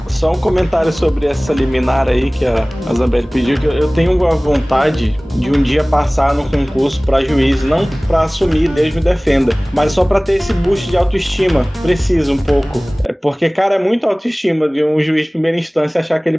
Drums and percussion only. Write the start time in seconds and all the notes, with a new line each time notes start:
0.09 kick, closed hi-hat
0.23 closed hi-hat
0.34 cross-stick, open hi-hat
0.48 closed hi-hat
0.59 kick, clap, closed hi-hat
0.73 finger snap, cross-stick, closed hi-hat
0.84 open hi-hat
0.98 finger snap
1.08 kick, cross-stick, closed hi-hat
1.22 closed hi-hat
1.33 open hi-hat
1.47 cross-stick, closed hi-hat
1.58 kick, clap, closed hi-hat
1.72 closed hi-hat
1.83 cross-stick, open hi-hat
1.97 closed hi-hat
2.08 kick, closed hi-hat
2.22 cross-stick, closed hi-hat
2.32 open hi-hat
2.46 closed hi-hat
2.57 kick, cross-stick, clap, closed hi-hat
2.71 finger snap, closed hi-hat
2.82 open hi-hat
2.96 finger snap, cross-stick
3.07 kick, closed hi-hat
3.21 closed hi-hat
3.32 cross-stick, open hi-hat
3.45 clap, closed hi-hat
3.56 kick, clap, closed hi-hat
3.70 cross-stick, closed hi-hat
3.81 open hi-hat
3.95 finger snap, closed hi-hat
4.06 kick, cross-stick, closed hi-hat
4.20 closed hi-hat
4.31 open hi-hat
4.45 cross-stick, closed hi-hat
4.55 kick, clap, closed hi-hat
4.70 finger snap, closed hi-hat
4.80 cross-stick, open hi-hat
4.94 finger snap
5.05 kick, closed hi-hat
5.19 cross-stick, closed hi-hat
5.30 open hi-hat
5.44 closed hi-hat
5.54 kick, cross-stick, clap, closed hi-hat
5.69 closed hi-hat
5.79 open hi-hat
5.93 closed hi-hat
6.04 kick, closed hi-hat
6.18 closed hi-hat
6.29 cross-stick, open hi-hat
6.43 closed hi-hat
6.54 kick, clap, closed hi-hat
6.68 finger snap, cross-stick, closed hi-hat
6.79 open hi-hat
6.93 finger snap
7.03 kick, cross-stick, closed hi-hat
7.17 closed hi-hat
7.28 open hi-hat
7.42 cross-stick, clap
7.53 kick, clap, closed hi-hat
7.67 closed hi-hat
7.78 cross-stick, open hi-hat, high tom
7.92 finger snap, snare
8.03 kick, cross-stick, closed hi-hat, crash, shaker
8.28 open hi-hat, shaker
8.41 cross-stick, closed hi-hat, shaker
8.52 kick, clap, closed hi-hat, shaker
8.66 finger snap, cross-stick
8.77 open hi-hat, shaker
8.91 cross-stick, closed hi-hat, shaker
9.02 kick, closed hi-hat, shaker
9.16 cross-stick
9.27 open hi-hat, shaker
9.41 closed hi-hat, shaker
9.51 kick, cross-stick, clap, closed hi-hat, shaker
9.65 closed hi-hat
9.76 cross-stick, open hi-hat, shaker
9.90 closed hi-hat, shaker
10.01 kick, cross-stick, closed hi-hat, shaker
10.26 open hi-hat, shaker
10.40 cross-stick, closed hi-hat, shaker
10.50 kick, clap, closed hi-hat, shaker
10.64 finger snap, cross-stick
10.75 open hi-hat, shaker
10.89 finger snap, cross-stick, closed hi-hat, shaker
11.00 kick, closed hi-hat, shaker
11.14 cross-stick
11.25 open hi-hat, shaker
11.38 clap, closed hi-hat, shaker
11.49 kick, cross-stick, clap, closed hi-hat, shaker
11.64 closed hi-hat
11.74 cross-stick, open hi-hat, shaker
11.88 finger snap, closed hi-hat, shaker
11.99 kick, cross-stick, closed hi-hat, shaker
12.24 open hi-hat, shaker
12.38 cross-stick, closed hi-hat, shaker
12.49 kick, clap, closed hi-hat, shaker
12.63 finger snap, cross-stick
12.74 open hi-hat, shaker
12.88 cross-stick, closed hi-hat, shaker
12.98 kick, closed hi-hat, shaker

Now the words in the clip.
Só um comentário sobre essa liminar aí que a, Zambelli pediu, que eu, eu tenho a vontade de um dia passar no concurso para juiz, não para assumir, Deus me defenda, mas só para ter esse boost de autoestima. Precisa um pouco. É porque, cara, é muito autoestima de um juiz de primeira instância achar que ele